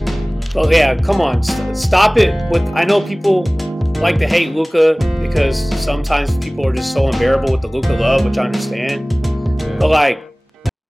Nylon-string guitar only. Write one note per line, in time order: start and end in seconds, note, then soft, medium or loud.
0.00 0.24 G#3 medium
1.13 1.32 C4 medium
1.49 1.80 C4 loud
2.18 2.50 F3 loud
2.55 3.07 G#3 medium
3.95 4.14 D#3 medium
5.01 5.33 F3 loud
5.36 5.89 A3 medium
6.77 6.96 C4 medium
7.13 7.45 C4 medium
7.84 8.15 F3 loud
8.18 8.71 G#3 medium
9.59 9.78 D#3 medium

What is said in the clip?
Mm-hmm. But yeah, come on, st- stop it with. I know people like to hate Luka because sometimes people are just so unbearable with the Luka love, which I understand. Yeah. But like,